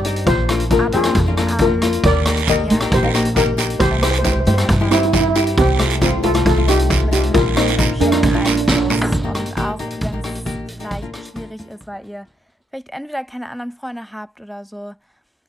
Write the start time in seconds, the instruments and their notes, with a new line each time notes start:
Already playing: upright bass G2, steel pan G4 D5
0.05 nylon-string guitar C4 D#4 G4, closed hi-hat
0.16 closed hi-hat
0.26 upright bass A#1, steel pan F4 C5, kick, closed hi-hat
0.49 nylon-string guitar A#3 D4 F4, cross-stick, closed hi-hat
0.60 closed hi-hat
0.70 nylon-string guitar A#3 D4 F4, steel pan F4 A#4, kick, closed hi-hat
0.92 upright bass F2, nylon-string guitar A#3 D4 F4, steel pan F4 G#4, closed hi-hat
1.04 nylon-string guitar A#3 D4 F4, cross-stick, closed hi-hat
1.15 upright bass F2, kick, closed hi-hat
1.27 nylon-string guitar A#3 D4 F4
1.37 nylon-string guitar A#3 D4 F4, cross-stick, closed hi-hat
1.48 closed hi-hat
1.58 nylon-string guitar A#3 D4 F4, steel pan F4 A#4, kick, closed hi-hat
1.82 nylon-string guitar A#3 D4 F4, cross-stick, closed hi-hat
1.93 closed hi-hat
2.04 upright bass D#2, steel pan A#4 D5, kick, closed hi-hat, long guiro
2.25 nylon-string guitar A#3 D#4 G4, cross-stick, closed hi-hat
2.37 closed hi-hat
2.48 nylon-string guitar A#3 D#4 G4, steel pan A#4 D#5, kick, closed hi-hat, short guiro
2.70 upright bass A#1, nylon-string guitar A#3 D#4 G4, closed hi-hat
2.80 nylon-string guitar A#3 D#4 G4, cross-stick, closed hi-hat
2.92 upright bass A#1, steel pan G4 C5, kick, closed hi-hat, long guiro
3.02 nylon-string guitar A#3 D#4 G4
3.14 nylon-string guitar A#3 D#4 G4, cross-stick, closed hi-hat, short guiro
3.25 closed hi-hat
3.36 nylon-string guitar A#3 D#4 G4, steel pan G4 A#4, kick, closed hi-hat, short guiro
3.57 nylon-string guitar A#3 D#4 G4, closed hi-hat, short guiro
3.70 closed hi-hat
3.80 upright bass C2, steel pan G4 C5, kick, closed hi-hat, long guiro
4.02 nylon-string guitar C4 E4 G4, steel pan G#4 C5, cross-stick, closed hi-hat
4.11 steel pan C5, closed hi-hat
4.19 steel pan C5
4.24 nylon-string guitar C4 E4 G4, steel pan C5, kick, closed hi-hat, short guiro
4.32 steel pan C5
4.40 steel pan C5
4.46 upright bass G2, nylon-string guitar C4 E4 G4, steel pan C5, closed hi-hat
4.54 steel pan C5, cross-stick, closed hi-hat
4.58 nylon-string guitar C4 E4 G4
4.69 upright bass G2, kick, closed hi-hat, long guiro
4.80 nylon-string guitar C4 E4 G4
4.91 nylon-string guitar C4 E4 G4, steel pan C4 E4, cross-stick, closed hi-hat, short guiro
4.98 steel pan E4
5.03 steel pan E4, closed hi-hat
5.13 nylon-string guitar C4 E4 G4, steel pan E4, kick, closed hi-hat, short guiro
5.20 steel pan E4
5.28 steel pan E4
5.35 nylon-string guitar C4 E4 G4, steel pan E4, closed hi-hat, short guiro
5.44 steel pan E4, closed hi-hat
5.57 upright bass C2, steel pan C4 G4, kick, closed hi-hat, long guiro
5.79 nylon-string guitar A3 C4 F4, cross-stick, closed hi-hat
5.90 closed hi-hat
6.01 nylon-string guitar A3 C4 F4, steel pan C4 F4, kick, closed hi-hat, short guiro
6.23 upright bass C2, nylon-string guitar A3 C4 F4, steel pan F4 A4, closed hi-hat
6.34 nylon-string guitar A3 C4 F4, cross-stick, closed hi-hat
6.46 upright bass C2, steel pan F4 A4, kick, closed hi-hat, long guiro
6.57 nylon-string guitar A3 C4 F4
6.67 nylon-string guitar A3 C4 F4, steel pan D#4 G4, cross-stick, closed hi-hat, short guiro
6.79 closed hi-hat
6.89 nylon-string guitar A3 C4 F4, kick, closed hi-hat, short guiro
7.11 nylon-string guitar A3 C4 F4, steel pan D#4 G4, closed hi-hat, short guiro
7.23 closed hi-hat
7.34 upright bass A#1, steel pan F4 A#4, kick, closed hi-hat, long guiro
7.56 nylon-string guitar A#3 D#4 F4, steel pan C4 D#4, cross-stick, closed hi-hat
7.68 closed hi-hat
7.78 nylon-string guitar A#3 D#4 F4, kick, closed hi-hat, short guiro
8.00 upright bass F2, nylon-string guitar A#3 D#4 G#4, steel pan D4 A#4, closed hi-hat
8.09 nylon-string guitar A#3 D#4 F4, steel pan D4, cross-stick, closed hi-hat
8.17 steel pan D4
8.23 upright bass A#1, steel pan D4, kick, closed hi-hat, long guiro
8.32 nylon-string guitar A#3 D4 F4, steel pan D4
8.39 steel pan D4
8.45 nylon-string guitar A#3 D4 F4, steel pan D4, cross-stick, closed hi-hat, short guiro
8.55 steel pan D4, closed hi-hat
8.61 steel pan D4
8.68 nylon-string guitar A#3 D4 F4, steel pan D4, kick, snare, short guiro
8.76 steel pan D4
8.90 nylon-string guitar A#3 D4 F4, mid tom, short guiro
9.01 floor tom
9.12 upright bass D#2, kick, closed hi-hat
9.23 nylon-string guitar A#3 D#4 G4
9.34 nylon-string guitar A#3 D#4 G4, cross-stick, closed hi-hat
9.46 closed hi-hat
9.57 nylon-string guitar A#3 D#4 G4, kick, closed hi-hat
9.79 upright bass A#1, nylon-string guitar A#3 D#4 G4, closed hi-hat
9.90 closed hi-hat
10.01 upright bass A#1, kick, closed hi-hat
10.12 nylon-string guitar A#3 D#4 G4
10.24 nylon-string guitar A#3 D#4 G4, cross-stick, closed hi-hat
10.35 closed hi-hat
10.45 nylon-string guitar A#3 D#4 G4, kick, closed hi-hat
10.68 closed hi-hat
10.79 nylon-string guitar A#3 D#4 G4, closed hi-hat
10.91 upright bass A#1, kick, closed hi-hat
11.02 nylon-string guitar A#3 D4 F4
11.13 nylon-string guitar A#3 D4 F4, cross-stick, closed hi-hat
11.25 closed hi-hat
11.36 nylon-string guitar A#3 D4 F4, kick, closed hi-hat
11.58 upright bass F2, nylon-string guitar A#3 D4 F4, closed hi-hat
11.70 closed hi-hat
11.81 upright bass F2, kick, closed hi-hat
11.92 nylon-string guitar A#3 D4 F4
12.02 nylon-string guitar A#3 D4 F4, cross-stick, closed hi-hat
12.15 closed hi-hat
12.25 nylon-string guitar A#3 D4 F4, kick, snare
12.48 snare
12.58 nylon-string guitar A#3 D4 F4, snare